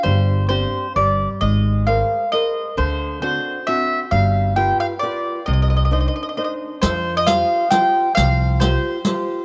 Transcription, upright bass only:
X:1
M:3/4
L:1/8
Q:"Swing" 1/4=133
K:Cm
V:1 name="Upright bass" clef=bass
G,,,4 G,,,2 | A,,,4 z2 | D,,4 z2 | G,,,4 z2 |
C,,4 z2 | [K:Cphr] F,,4 z2 | C,,4 z2 |]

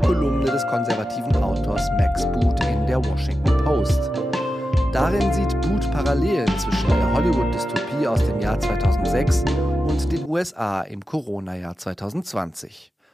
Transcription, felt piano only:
X:1
M:4/4
L:1/16
Q:"Swing 16ths" 1/4=70
K:F
V:1 name="Felt piano"
[B,,B,DGc]4- [B,,B,DGc] z [D,B,DGc]2 z2 [F,CDGA]2 [_D,_D_EF_c]3 z | [C,CDEAB]2 z [C,CDEAc]3 z [C,CDEAc] [C,C_EGA]6 z2 | [B,,B,DGc]4- [B,,B,DGc] z [B,,B,DGB]2 z2 [F,CDGA]2 [_D,_D_EFB_c]3 z |]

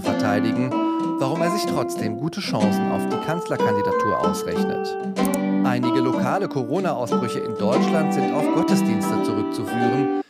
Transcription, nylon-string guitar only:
X:1
M:4/4
L:1/16
Q:1/4=94
K:Ephr
V:1 name="Nylon-string guitar"
D4 E4 F6 z2 | G3 A3 B2 c2 A2 G3 z | D4 E2 D6 A4 | G4 E4 E4 G4 |]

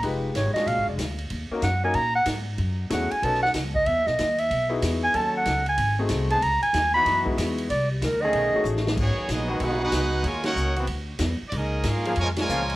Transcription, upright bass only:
X:1
M:4/4
L:1/8
Q:"Swing" 1/4=188
K:B
V:1 name="Upright bass" clef=bass
=F,,,2 _A,,, z (3^A,,, G,,, ^E,,, =D,,2 | D,, z F,,2 A,,2 G,,2 | F,,2 E,, z B,,,2 C,,2 | (3E,, D,, B,,, D,,2 B,,,2 E,,2 |
D,,2 C,,2 G,,,2 ^B,,,2 | C,, z D,,2 F,,2 E,,2 | =C,,2 =D,,2 B,,, z =A,,,2 | [K:G#m] G,,, z A,,,2 B,,,2 C,,2 |
D,,2 C,,2 =D,,2 E,, z | C,,2 G,,2 ^E,,2 C,,2 |]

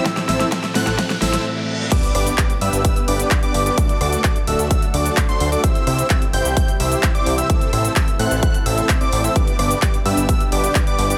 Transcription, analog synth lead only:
X:1
M:4/4
L:1/16
Q:1/4=129
K:G
V:1 name="Analog synth lead"
e'2 e'2 e' z f'2 f' z e'2 z4 | d'2 d'2 z2 e'2 e' z d'3 d'2 d' | d'2 d'2 z2 e'2 e' z d'3 c'2 d' | e'2 e'2 e' z g'2 g' z e'3 d'2 e' |
e'2 e'2 e' z f'2 f' z e'3 d'2 e' | d'2 d'2 d' z e'2 e' z d'3 d'2 d' |]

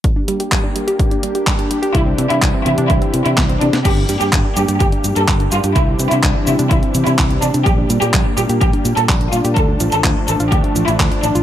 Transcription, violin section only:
X:1
M:4/4
L:1/16
Q:1/4=126
K:Gdor
V:1 name="Violin section"
z16 | E3 E3 E2 E3 E3 D2 | G3 G3 G2 G3 A3 F2 | E3 E3 E2 E3 E3 D2 |
G3 G3 G2 G3 A3 F2 | A3 A3 A2 G3 E3 D2 |]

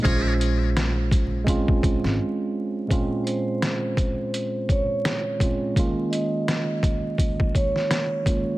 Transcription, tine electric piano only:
X:1
M:4/4
L:1/8
Q:"Swing 16ths" 1/4=84
K:Bbm
V:1 name="Tine electric piano"
[A,DFc]3 z [A,CDF]3 z | [B,,A,CDF]3 z4 [B,,A,CDF] | [E,A,B,DF]3 z4 [E,A,B,DF] |]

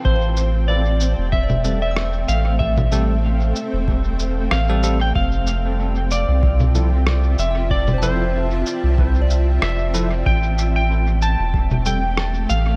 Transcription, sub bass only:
X:1
M:4/4
L:1/16
Q:"Swing 16ths" 1/4=94
K:Am
V:1 name="Sub bass" clef=bass
A,,,6- A,,, E,,,6- E,,, A,,,2- | A,,,6 z E,,,4- E,,, A,,,4 | F,,,6- F,,, C,,6- C,, F,,,2- | F,,,6 z C,,4- C,, F,,,4 |
A,,,6- A,,, E,,,6- E,,, A,,,2 |]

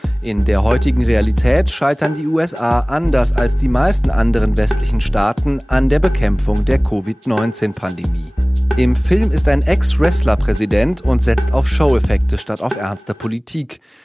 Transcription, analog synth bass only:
X:1
M:4/4
L:1/8
Q:"Swing 16ths" 1/4=90
K:Gphr
V:1 name="Analog synth bass" clef=bass
z C,,2 C,,2 z3 | z G,,,2 G,,,2 G,,,2 D,,, | z G,,,2 G,,, C,, z3 | z C,,2 C,,2 C,,2 G,,, |
z C,,2 C,,2 z3 |]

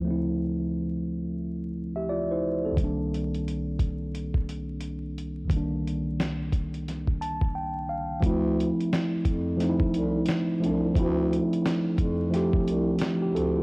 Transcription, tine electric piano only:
X:1
M:4/4
L:1/16
Q:"Swing 16ths" 1/4=88
K:Dphr
V:1 name="Tine electric piano"
z8 z3 [G=e] [Fd] [=Ec]2 [CA]- | [CA] z12 z3 | z8 z2 a2 g2 f2 | z16 |
z12 z G [CA] [A,F] |]
V:2 name="Tine electric piano"
[D,,F,A,C=E]16 | [C,,E,G,B,D]16 | [C,,E,G,B,D]16 | [F,A,C=E]6- [F,A,CE] z [F,A,C_E=E]6 [F,A,CD]2 |
[F,A,C=E]6- [F,A,CE] z [F,A,CG]6 z2 |]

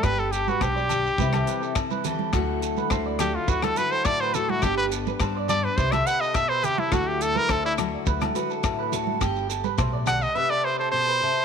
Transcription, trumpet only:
X:1
M:4/4
L:1/16
Q:1/4=105
K:Dmix
V:1 name="Trumpet"
B A G F G8 z4 | z6 G =F ^F A B c d c A F | G B z4 d B c e f _e =e c G E | F G A _B A E z8 z2 |
z6 f _e =e d c c c4 |]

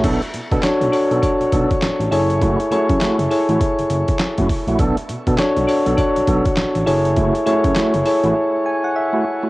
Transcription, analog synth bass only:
X:1
M:4/4
L:1/16
Q:"Swing 16ths" 1/4=101
K:Bdor
V:1 name="Analog synth bass" clef=bass
B,,, z B,, B,, z B,,, z B,,, z B,,, B,,, z A,,, A,,, F,,,2- | F,,,2 F,, F,, z F,,, z A,,, z F,,, F,,, z2 F,, z ^A,,, | B,,, z B,, B,, z B,,, z B,,, z B,,, B,,, z A,,, A,,, F,,,2- | F,,,2 F,, F,, z F,,, z A,,, z8 |]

